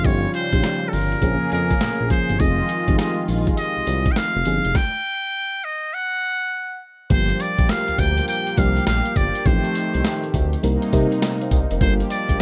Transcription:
Already playing: F4
0.04 G1 C#3 F3 G3 C#4 D#4 G4 C#5, kick, closed hi-hat, shaker
0.24 shaker
0.34 C5, closed hi-hat, shaker
0.53 A#1 F3 C#4 D#4 G4, kick, closed hi-hat, shaker
0.63 snare, closed hi-hat, shaker
0.82 shaker
0.88 A4
0.93 G1 A#4, open hi-hat, shaker
1.12 closed hi-hat, shaker
1.22 A#1 F3 A#3 C#4 G#4, kick, closed hi-hat, shaker
1.41 F2, shaker
1.52 F2 A#4, closed hi-hat, shaker
1.71 kick, closed hi-hat, shaker
1.81 A#1, snare, closed hi-hat, shaker
2.00 A#1, shaker
2.10 F3 A#3 C#4 G#4 C5, kick, closed hi-hat, shaker
2.29 G1, closed hi-hat, shaker
2.40 F1 D#3 F3 G#3 C4 D#4 F4 G#4 D#5, kick, closed hi-hat, tambourine, shaker
2.59 shaker
2.69 closed hi-hat, shaker
2.88 G#1 F3 C4 D#4 G4, kick, closed hi-hat, shaker
2.96 G#4 D#5, snare, closed hi-hat, tambourine, shaker
3.18 shaker
3.28 A#1, open hi-hat, tambourine, shaker
3.47 kick, closed hi-hat, shaker
3.57 D#5, closed hi-hat, tambourine, shaker
3.76 C2, shaker
3.87 C2, closed hi-hat, tambourine, shaker
4.06 kick, closed hi-hat, shaker
4.12 G5
4.16 F5, snare, closed hi-hat, tambourine, shaker
4.35 F1, shaker
4.45 G1 F3 C4 D#4 G#4, closed hi-hat, tambourine, shaker
4.64 F1, closed hi-hat, shaker
4.75 G5, kick, snare
5.64 D#5
5.94 F#5
7.10 G1 F3 G3 A#3 D4 G4 C5, kick, closed hi-hat, shaker
7.29 closed hi-hat, shaker
7.40 D5, closed hi-hat, tambourine, shaker
7.59 A#1, kick, closed hi-hat, shaker
7.69 F5, snare, closed hi-hat, tambourine, shaker
7.88 D2, closed hi-hat, shaker
7.99 D2 G5, kick, closed hi-hat, tambourine, shaker
8.17 closed hi-hat, shaker
8.28 G5, closed hi-hat, tambourine, shaker
8.47 closed hi-hat, shaker
8.57 C2 F3 G3 A#3 D4 G4 F5, kick, closed hi-hat, tambourine
8.76 closed hi-hat, shaker
8.87 A#1 F5, snare, closed hi-hat, tambourine, shaker
9.05 closed hi-hat, shaker
9.16 G1 D5, kick, closed hi-hat, tambourine, shaker
9.35 closed hi-hat, shaker
9.45 A1 D#3 F3 A3 C4 D#4 G4 C5, kick, closed hi-hat, shaker
9.65 closed hi-hat, shaker
9.75 closed hi-hat, tambourine, shaker
9.94 C2, closed hi-hat, shaker
10.04 snare, closed hi-hat, tambourine, shaker
10.23 closed hi-hat, shaker
10.34 D2, kick, closed hi-hat, tambourine, shaker
10.53 closed hi-hat, shaker
10.63 C2 C3 G3 A#3 C4 D#4 A#4, closed hi-hat, tambourine, shaker
10.82 closed hi-hat, shaker
10.92 C3 G3 A#3 C4 D#4 A#4, kick, closed hi-hat, tambourine
11.12 closed hi-hat, shaker
11.22 A#4 D#5, snare, closed hi-hat, tambourine, shaker
11.41 C5 F5, closed hi-hat, shaker
11.51 C2 D5 G5, kick, closed hi-hat, tambourine, shaker
11.71 F1 A#4 D#5, closed hi-hat, shaker
11.81 G1 F3 G3 A#3 D4 F4 G4 A#4 C5, kick, closed hi-hat, shaker
12.00 closed hi-hat, shaker
12.10 D5, closed hi-hat, tambourine, shaker
12.29 A#1, kick, closed hi-hat, shaker

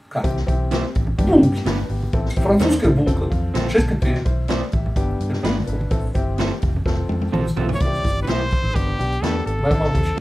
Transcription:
0.23 C2 C4 E4 G4, kick, closed hi-hat, muted conga
0.37 snare
0.47 B1 C4 E4 G4, kick, closed hi-hat, muted conga
0.71 C4 E4 G4 C5, snare, closed hi-hat, high conga
0.95 A1, kick, closed hi-hat
1.07 low conga
1.18 G1 B3 D4 G4, kick, closed hi-hat, muted conga
1.42 G2 B3 G4, closed hi-hat, muted conga
1.56 snare
1.65 G1 B3 D4 G4 B4, snare, closed hi-hat, high conga
1.79 high conga
1.89 G#1 B3 G4, open hi-hat
2.03 high conga
2.13 A1 C4 E4 A4, kick, closed hi-hat, muted conga
2.26 snare
2.36 A1 C4 E4 G4, kick, closed hi-hat
2.59 E2 C4 E4 A4 C5 D5, snare, closed hi-hat, high conga
2.83 A2 E4 C5, kick, closed hi-hat
3.07 F1 C4 F4 A4, kick, closed hi-hat, muted conga
3.30 F2 F5, kick, closed hi-hat, muted conga
3.54 A#1 C4 F4 A4 C5 G5, snare, closed hi-hat, high conga
3.68 high conga
3.78 B1 A5, kick, closed hi-hat
3.91 high conga
4.02 C2 C4 E4 G4, kick, closed hi-hat, muted conga
4.15 snare
4.25 B1 E4 C5, kick, closed hi-hat, muted conga
4.48 C4 E4 G4 C5 D5, snare, closed hi-hat, high conga
4.72 A1 G4 E5, kick, closed hi-hat
4.86 low conga
4.96 G1 B3 D4 G4, kick, closed hi-hat, muted conga
5.20 G2, closed hi-hat, muted conga
5.33 snare
5.43 G1 B3 D4 F4 G4 B4 D5, snare, closed hi-hat, high conga
5.59 high conga
5.67 G#1 D4 B4, closed hi-hat
5.81 high conga
5.91 A1 C4 E4 A4, kick, closed hi-hat, muted conga
6.15 G1 C4 E4 G4, kick, closed hi-hat
6.38 C4 E4 A4 C5, snare, closed hi-hat, high conga
6.62 F1, kick, closed hi-hat
6.76 low conga
6.86 F1 C4 F4 A4, kick, snare, muted conga
7.09 F2, high tom, muted conga
7.22 high tom
7.32 A#1 C4 F4 A4 C5 A5, mid tom, high conga
7.48 high conga
7.56 B1 C4 E4 F4 A4 C5, floor tom
7.69 floor tom, high conga
7.74 C#5
7.80 C2 C4 E4 F4 D5, kick, closed hi-hat, muted conga
7.86 G4
8.04 G1, kick, closed hi-hat
8.22 B4
8.27 B1 C4 E4 G4 C5, snare, closed hi-hat, high conga
8.51 kick, closed hi-hat
8.64 A1, closed hi-hat
8.75 G1 B3 D4 G4, kick, closed hi-hat, muted conga
8.99 B1 B3 D4 G4, closed hi-hat, muted conga
9.12 closed hi-hat
9.22 E2 B3 D4 G4 A4 B4, snare, closed hi-hat, high conga
9.46 G#1 A4, closed hi-hat
9.59 high conga
9.70 A1 C4 E4 A4, kick, closed hi-hat, muted conga
9.84 snare
9.94 E2, kick, closed hi-hat, muted conga

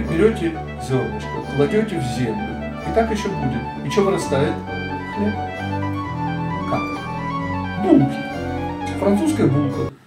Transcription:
0.03 A3 D4 F#4
0.08 D2 F#4 D5
0.20 E5
0.31 A3 F#4 F#5
0.43 G5
0.53 D2 A3 F#4 F#5
0.66 E5
0.77 A3 F#4 F#5
0.88 G5
1.00 D2 A3 F#4
1.11 A5
1.23 A3 F#4 B5
1.35 A5
1.42 B3 D4 G4
1.46 D2 B3 G4 G5
1.69 B3 G4 E5
1.92 D2 B3 G4 F#5
2.15 B3 G4 G5
2.26 A5
2.38 D2 B3 G4 G5
2.49 F#5
2.60 B3 G4 E5
2.72 D5
2.79 A3 D4 A4 F#5
2.84 D2 D4 A4 F#5
2.94 G5
3.06 D4 A4 A5
3.18 B5
3.29 D2 D4 A4 A5
3.41 F#5
3.53 D4 A4 G5
3.64 A5
3.76 D2 D4 A4
3.88 B5
3.98 D4 A4 C#6
4.11 B5
4.18 A3 D4 A4 A5
4.22 F#1 F#2 D4 A4 A5
4.45 D4 A4 F#5
4.67 F#1 F#2 D4 A4 G5
4.90 D4 A4 A5
5.02 B5
5.13 F#1 F#2 D4 A4 A5
5.26 G5
5.36 D4 A4 F#5
5.49 E5
5.55 B3 D4 D5
5.59 G1 G2 D4 B4 G5
5.71 A5
5.82 B5
5.94 C#6
6.05 E1 E2 D4 B4 B5
6.17 A5
6.27 G5
6.39 A5
6.50 F#1 F#2 D4 B4 B5
6.62 C#6
6.73 D6
6.92 C#4 G4 C#5
6.96 E1 E2 C#4 C#5 G5
7.08 A5
7.18 B5
7.31 C#6
7.41 F#1 F#2 B5
7.53 A5
7.64 G5
7.77 F#5
7.87 D2 C#4 C#5 E5
8.00 F#5
8.10 G5
8.30 D4 G#4 B4 F5
8.35 F1 F2 D4 B4 F5
8.46 F#5
8.57 G#5
8.69 A#5
8.80 F#1 F#2 D4 B4 G#5
8.93 F5
9.04 F#5
9.15 G#5
9.26 G#1 G#2 D4 B4 F5
9.51 C#5
9.62 B4
9.70 C#4 F#4 A#4 C#5
9.74 F#1 F#2 C#4 A#4 C#5

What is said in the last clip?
берете зернышко, кладете в землю, и так еще будет. И что вырастает? Хлеб. Булки. Французская булка.